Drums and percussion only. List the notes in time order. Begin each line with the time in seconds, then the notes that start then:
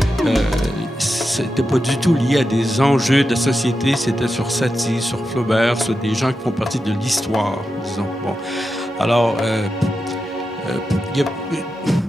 0.01 kick, snare, closed hi-hat
0.19 closed hi-hat, mid tom
0.36 snare, high bongo
0.53 snare, closed hi-hat
0.58 closed hi-hat
0.64 closed hi-hat
1.21 high bongo
1.72 high bongo
1.89 high bongo
3.94 high bongo
5.81 high bongo
6.66 high bongo
7.17 high bongo
7.34 high bongo
9.39 high bongo
11.26 high bongo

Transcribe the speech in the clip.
euh, c'était pas du tout lié à des enjeux de société, c'était sur Satie, sur Flaubert, sur des gens qui font partie de l'histoire, disons. Bon. Alors, euh, euh,